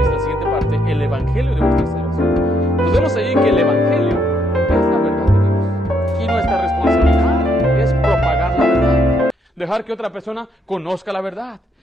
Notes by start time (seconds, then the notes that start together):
0.04 G1 A#4
0.45 G4
0.61 A1
1.20 C2
1.60 A#3 D4 E4 G4
1.78 E2
2.18 A3 C4 D4 F4
2.36 F2
2.78 B4
2.94 G2
2.98 C5
3.34 A3 C4 D4 G4 C#5
3.52 A2
3.57 D5
3.96 F4
4.11 F2
4.15 A4
4.55 C5
4.68 E2 G3 A#3 D4 E4
4.75 A#4
5.27 G2
5.85 F2
5.90 C#5
6.28 F5
6.44 D#2 G5
6.83 A3 C4 E4 F4 E5
7.01 D2
7.06 F5
7.45 D5
7.60 C2
7.64 C5
8.04 E5
8.18 B1
8.23 F5
8.57 A3 C4 E4 F4 E5, muted upright bass stroke
8.75 C2
8.81 D5
9.15 muted upright bass stroke
9.19 C5